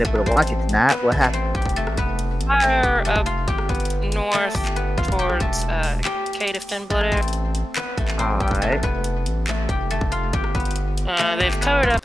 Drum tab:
HH |x-----------x--x--x--x--x-----------x-----------x-----------x-----------x-----------x---x---x---|x-----------x-----------x-----------x-----------x-----------x-----------x-----------x-----------|x-----------x--x--x--x--x-----------x-----------x-----------x-----------x-----------x---x---x---|x-----------x-----------x-----------o-----------x-----------x---x---x---x---x---x---o-----------|
CP |------------------------------------------------x-----------------x-----------------------------|------------------------------------------------x-----------------------------------------------|------------------------------------------------x-----------------x-----------------------------|------------------------------------------------x-----------------------------------------------|
SD |------r-----------------------------------------------------------------------------------------|------r-----------------------------------------------------------------------------------------|------r-----------------------------------------------------------------------------------------|------r-----------------------------------------------------------------------------------------|
BD |o-----------o-----------------------------------------------o-----------------------o-----o-----|------------o-----------------------------------------------o-----------------o-----------------|o-----------o-----------------------------------------------o-----------------------o-----o-----|------------o-----------------------------------------------------------------------------------|

HH |x-----------x--x--x--x--x-----------x-----------x-----------x-----------x-----------x---x---x---|x-----------x-----------x-----------x-----------x-----------x-----------x-----------x-----------|x-----------x--x--x--x--x-----------x-----------x-----------x-----------x-----------x---x-------|
CP |------------------------------------------------x-----------------x-----------------------------|------------------------------------------------x-----------------------------------------------|------------------------------------------------x-----------------x-----------------------------|
SD |------r-----------------------------------------------------------------------------------------|------r-----------------------------------------------------------------------------------------|------r-----------------------------------------------------------------------------------------|
BD |o-----------o-----------------------------------------------o-----------------------o-----o-----|------------o-----------------------------------------------o-----------------o-----------------|o-----------o-----------------------------------------------o-----------------------o-----o-----|